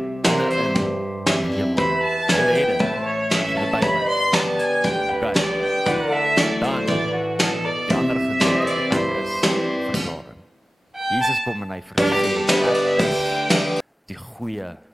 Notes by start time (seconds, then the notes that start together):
Already playing: C2 C3 G4 C5 E5
0.24 E3 G3 C4 E4 G4 A#4 C5 E5 F#5, snare, closed hi-hat
0.50 C5 E5, closed hi-hat
0.74 G2 G4 C5 G5, kick, closed hi-hat
1.26 E3 G3 C4 E4 G4 C5 E5, snare, closed hi-hat
1.52 C4 E4
1.77 E2 G4 B4 C5 E5 B5, kick, closed hi-hat
1.98 B4
2.03 A5
2.28 E3 G3 B3 E4 G4 B4 E5 G#5, snare, closed hi-hat
2.53 B3 E4 G5, closed hi-hat
2.79 A1 A2 A4 B4 C#5 E5 A5, kick, closed hi-hat
3.05 C#5
3.30 E3 A3 C#4 E4 A4 C#5 E5, snare, closed hi-hat
3.57 A5
3.82 G1 G2 G4 B4 C#5 D5 E5 B5, kick, closed hi-hat
4.08 B4 D5 C6
4.32 D3 G3 B3 G4 B4 D5 A5, snare, closed hi-hat
4.59 G#5, closed hi-hat
4.84 D2 D3 G4 B4 D5 G5, kick, closed hi-hat
5.11 B4
5.34 D3 G3 B3 G4 B4 D5, snare, closed hi-hat
5.62 G5
5.86 D2 D3 E4 F#4 B4 D5 F#5, kick, closed hi-hat
6.11 A4 E5
6.36 F#3 A3 E4 F#4 D5, snare, closed hi-hat
6.63 C5, closed hi-hat
6.87 A1 E3 E4 F#4 D5 E5, kick, closed hi-hat
7.13 F#4
7.38 B2 E4 F#4 A4 D5, snare, closed hi-hat
7.65 D5
7.90 C2 C3 E4 G4 C5 E5, kick, closed hi-hat
8.40 E3 G3 C4 E4 G4 C5 D5, snare, closed hi-hat
8.66 D5 E5, closed hi-hat
8.91 G1 G2 E4 G4 C5 B5, kick, closed hi-hat
9.42 E3 G3 C4 E4 G4 D5, snare, closed hi-hat
9.94 kick, crash
10.96 G5
11.21 A5
11.97 G1 G2 D4 G4 B4 D5, kick, ride
12.12 G4
12.23 ride
12.37 A4
12.47 D3 G3 B3 D4 G4 B4 C5 E5, snare, ride
12.62 D5
12.69 B4
12.74 D5, ride
12.87 E5
12.99 D2 D3 D4 G4 B4 E5 G5, kick, ride
13.25 ride
13.49 D3 G3 B3 D4 G4 B4 E5, snare, ride
13.76 ride